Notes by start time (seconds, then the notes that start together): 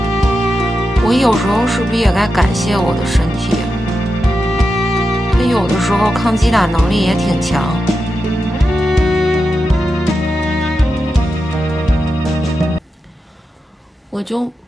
Already playing: A1 F3 A3 D4 F4 G4 F5 A5 A#5 D6
0.04 A3
0.23 A#1 F3 A#3 D4 G4 F5, kick, ride
0.42 A#3
0.60 F3 F4, ride
0.78 A#3
0.96 A#1 A#3 D4 F4, kick, snare, ride
1.15 A#3
1.32 F3 D4 F4, snare, ride
1.50 A#3
1.69 F3 A#3, ride
1.87 A#3
2.05 A1 D4 F4, kick, ride
2.24 A#3
2.41 A#1 F3 G3 C4 D4, kick, ride
2.60 A#3
2.78 F3 F4, ride
2.97 A#3
3.14 A#1 A#3 D4, kick, ride
3.34 A#3
3.50 F3 A3 D4 F4, snare, ride
3.87 F3, snare, ride
4.06 A#3
4.23 A1 D4 F4 G4, kick, ride
4.43 A#3
4.58 A#1 F3 A#3 D4 A5 A#5 D6, kick, ride
4.78 A3
4.97 F3 F4, ride
5.14 A3
5.33 A#1 A#3 D4 F4, kick, ride
5.51 A3
5.69 F3 D4 F4, snare, ride
5.87 A3
6.05 F3 A#3, ride
6.24 A3
6.42 A1 D4 F4, kick, ride
6.60 A3
6.78 A#1 D3 F3 C4 D4, kick, ride
6.97 A3
7.15 F3 F4, ride
7.34 A3
7.50 A#1 A#2 A#3 D4, ride
7.71 A3
7.87 F3 A3 D4 F5, snare, ride
8.06 A3
8.24 A3, ride
8.42 A3
8.60 D2 D4 F#4, kick, ride
8.78 A3
8.97 D#2 F#3 D#4 D#5 D#6, kick, ride
9.15 A#3
9.33 D#3 F#3, ride
9.53 A#3
9.70 D#2 F#3 D#4 F4, kick, ride
9.88 A#3
10.07 F#3 D#4, snare, ride
10.25 A#3
10.42 F#3, ride
10.61 A#3
10.79 D2 C4 D#4, kick, ride
10.97 A#3
11.14 D#2 F#3 A#3 D#4, kick, ride
11.33 A#3
11.51 D#3 F#3, ride
11.69 A#3
11.88 D#2 D#3 D#4, kick, ride
12.07 A#3
12.24 D#3 F#3 D#4, snare
12.43 A#3, snare
12.60 D#3 F#3 D#5, high tom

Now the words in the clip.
我有时候是不是也该感谢我的身体啊？他有的时候抗击打能力也挺强。我就